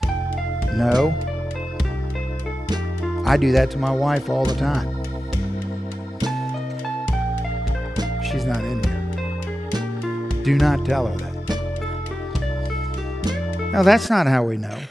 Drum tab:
RD |xxxxxxxxxxxx|xxxxxxxxxxxx|xxxxxxxxxxxx|xxxxxxxxxxxx|
SD |---o-----o-o|---o-----o--|---o-----o--|---o----oo-o|
BD |o-o---o----o|o-----o-----|o-o---o----o|o-----o-----|